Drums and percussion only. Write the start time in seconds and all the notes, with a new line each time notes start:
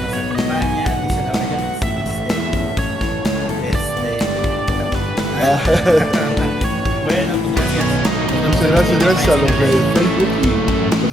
0.15 open hi-hat
0.38 snare, open hi-hat
0.62 kick, open hi-hat
0.86 kick, open hi-hat
1.10 kick, snare, open hi-hat
1.34 snare, open hi-hat
1.59 open hi-hat
1.82 kick, open hi-hat
2.06 open hi-hat
2.29 snare, open hi-hat
2.53 kick, open hi-hat
2.77 kick, open hi-hat
3.01 kick, snare, open hi-hat
3.25 snare, open hi-hat
3.49 open hi-hat
3.73 kick, open hi-hat
3.97 open hi-hat
4.20 snare, open hi-hat
4.44 kick, open hi-hat
4.68 kick, open hi-hat
4.92 kick, snare, open hi-hat
5.17 snare, open hi-hat
5.41 open hi-hat
5.65 kick, open hi-hat
5.90 open hi-hat
6.13 snare, open hi-hat
6.37 kick, open hi-hat
6.61 kick, open hi-hat
6.85 kick, open hi-hat
7.09 snare, open hi-hat
7.34 open hi-hat
7.57 kick, crash
7.70 snare
7.81 ride
8.05 snare, ride
8.29 ride
8.53 kick, ride
8.77 kick, ride
9.00 snare, ride
9.24 kick, ride
9.48 kick, ride
9.72 ride
9.95 snare, ride
10.20 ride
10.43 kick, ride
10.68 kick, ride
10.92 snare, ride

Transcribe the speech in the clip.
nos acompañan. Dice Laura, ya me exhibiste. Este, porque llegó tarde. Ah. bueno, pues gracias. Nos vemos. Muchas gracias, gracias a los de Facebook y los